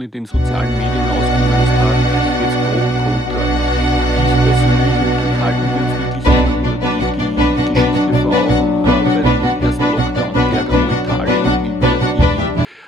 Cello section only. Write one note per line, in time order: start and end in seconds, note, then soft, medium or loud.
0.34 3.26 B2 soft
3.30 6.03 B2 soft
6.27 6.44 B2 medium
6.45 6.52 B2 soft
6.63 6.71 B2 soft
6.82 6.89 B2 soft
7.01 7.08 B2 soft
7.20 7.27 B2 soft
7.38 7.46 B2 soft
7.57 7.64 B2 soft
7.76 7.83 B2 soft
7.94 8.01 B2 soft
8.13 8.20 B2 soft
8.31 8.39 B2 soft
8.49 8.57 B2 soft
8.87 8.94 B2 soft
9.05 9.13 B2 soft
9.24 9.31 B2 medium
9.42 9.49 B2 soft
9.60 9.68 B2 soft
9.78 9.86 B2 soft
9.97 10.05 B2 soft
10.16 10.23 B2 soft
10.35 10.42 B2 medium
10.52 10.60 B2 soft
10.71 10.79 B2 soft
10.90 10.97 B2 soft
11.09 11.16 B2 soft
11.26 11.34 B2 medium
11.45 11.53 B2 soft
11.82 11.89 B2 soft
12.01 12.08 B2 soft
12.19 12.27 E2 medium
12.37 12.45 E2 soft
12.55 12.63 E2 soft